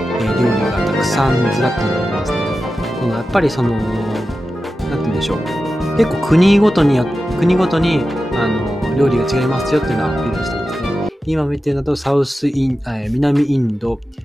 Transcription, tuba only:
0.00 0.18 F2 loud
0.26 0.69 C2 loud
0.76 1.19 G#1 loud
1.26 1.69 G#1 loud
1.77 2.19 A1 loud
2.28 2.70 A1 loud
2.77 3.19 A#1 medium
3.28 3.70 A#1 medium
3.78 4.21 A#1 medium
4.28 4.70 F2 medium
4.79 5.21 D#2 medium
5.28 5.71 A#1 medium
5.79 6.17 D#2 loud
6.30 6.72 A#1 medium
6.80 7.22 D2 medium
7.30 7.72 D2 loud
7.80 8.22 D2 loud
8.31 8.73 D2 medium
8.81 9.23 D#2 medium
9.31 9.73 A#1 loud
9.81 10.24 D#2 loud
10.32 10.74 A#1 loud
10.82 11.09 G1 loud

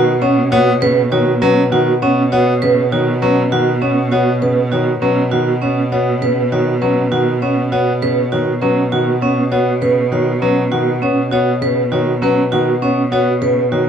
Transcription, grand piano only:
0.00 0.11 D#3 medium
0.22 0.41 B3 medium
0.52 0.71 B3 loud
0.82 1.01 C#3 medium
1.12 1.31 D#3 medium
1.42 1.61 F#3 loud
1.72 1.91 D#3 medium
2.02 2.21 B3 medium
2.33 2.52 B3 loud
2.63 2.82 C#3 medium
2.92 3.11 D#3 medium
3.22 3.41 F#3 medium
3.52 3.71 D#3 medium
3.82 4.01 B3 medium
4.12 4.31 B3 medium
4.42 4.61 C#3 medium
4.72 4.91 D#3 medium
5.02 5.21 F#3 medium
5.32 5.51 D#3 medium
5.62 5.81 B3 medium
5.92 6.11 B3 medium
6.22 6.41 C#3 medium
6.52 6.71 D#3 medium
6.82 7.01 F#3 medium
7.12 7.31 D#3 medium
7.42 7.61 B3 medium
7.72 7.91 B3 medium
8.02 8.21 C#3 medium
8.33 8.51 D#3 medium
8.62 8.81 F#3 medium
8.92 9.11 D#3 medium
9.22 9.41 B3 medium
9.52 9.71 B3 medium
9.82 10.01 C#3 medium
10.12 10.31 D#3 medium
10.42 10.61 F#3 medium
10.72 10.91 D#3 medium
11.02 11.21 B3 medium
11.32 11.51 B3 medium
11.61 11.81 C#3 medium
11.92 12.11 D#3 medium
12.22 12.41 F#3 medium
12.52 12.71 D#3 medium
12.82 13.01 B3 medium
13.12 13.31 B3 medium
13.42 13.61 C#3 medium
13.72 13.88 D#3 medium

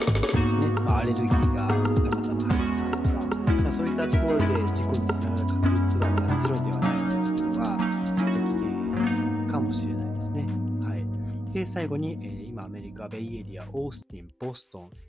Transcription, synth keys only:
0.00 0.34 A#3 loud
0.00 0.36 C#4 loud
0.00 0.36 D#4 loud
0.00 0.36 F#4 loud
0.00 0.24 G#4 loud
0.00 0.22 A#4 medium
0.00 0.35 B4 medium
0.00 0.22 D#5 medium
0.24 0.49 G#4 medium
0.24 0.49 C#5 medium
0.33 1.10 G#2 loud
0.33 1.11 A#3 loud
0.33 1.11 B3 medium
0.33 1.12 D#4 loud
0.33 1.12 F#4 loud
1.30 1.62 G#2 medium
1.30 1.63 A#3 medium
1.30 1.63 B3 medium
1.30 1.63 D#4 medium
1.30 1.64 F#4 medium
1.68 2.36 G#2 medium
1.68 2.36 A#3 medium
1.68 2.36 B3 medium
1.68 2.37 D#4 medium
1.68 2.37 G#4 medium
2.49 3.26 E2 loud
2.49 3.27 G#3 loud
2.49 3.27 B3 loud
2.49 3.28 C#4 loud
2.49 2.59 E4 medium
2.59 3.31 F#4 loud
3.46 3.78 E2 medium
3.46 3.79 G#3 medium
3.46 3.79 B3 medium
3.46 3.80 C#4 medium
3.46 3.80 E4 medium
3.87 4.01 C#4 medium
3.87 4.01 F#4 medium
4.02 4.13 F#4 medium
4.02 4.13 B4 medium
4.13 4.28 E4 medium
4.13 4.28 A#4 medium
4.13 4.38 E5 medium
4.29 4.55 D#4 soft
4.29 4.55 G#4 medium
4.39 5.27 F#2 medium
4.39 5.27 G#3 medium
4.39 5.27 B3 medium
4.39 5.28 C#4 medium
4.39 5.28 E4 loud
4.39 4.65 B5 medium
5.62 5.95 F#2 medium
5.62 5.95 G#3 medium
5.62 5.95 B3 medium
5.62 5.96 C#4 medium
5.62 5.96 E4 medium
6.01 6.28 F#2 medium
6.01 6.29 G#3 medium
6.01 6.29 B3 medium
6.01 6.30 C#4 medium
6.01 6.30 D#4 medium
6.28 6.73 C3 medium
6.28 6.74 G3 medium
6.28 6.74 B3 medium
6.28 6.75 D4 medium
6.28 6.75 E4 medium
6.82 7.59 F#3 loud
6.82 7.60 A#3 medium
6.82 7.60 C#4 loud
6.82 7.61 D#4 loud
7.79 8.11 F#3 medium
7.79 8.11 A#3 medium
7.79 8.12 C#4 medium
7.79 8.13 D#4 medium
8.17 8.84 F#3 medium
8.17 8.85 A#3 medium
8.17 8.85 C#4 medium
8.17 8.27 E4 medium
8.27 8.89 F#4 medium
8.93 12.95 G#2 medium
8.93 12.98 F#3 medium
9.00 13.02 A#3 medium
9.00 13.05 B3 medium
9.07 13.09 D#4 medium

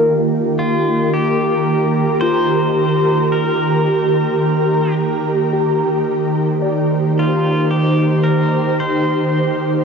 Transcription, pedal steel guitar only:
0.59 1.15 F4 medium
1.13 2.27 G4 medium
2.21 3.32 C5 loud
3.32 4.94 A#4 medium
7.19 7.69 F4 medium
7.71 8.28 G4 medium
8.23 8.80 A#4 medium
8.80 9.84 C5 loud

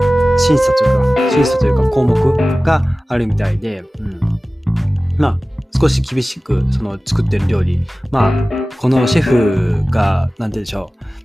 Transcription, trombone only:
0.00 0.56 B4 loud
0.54 1.01 C5 loud
0.99 1.31 B4 loud
1.30 1.48 A4 loud
1.46 1.63 C5 loud
1.61 1.79 B4 loud
1.78 1.93 A4 loud
1.92 2.07 G#4 loud
2.08 2.50 A4 medium

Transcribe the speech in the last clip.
審査というか、審査というか項目があるみたいで、うん。まあ、少し厳しく、その作ってる料理、まあ、このシェフが、なんて言うんでしょう、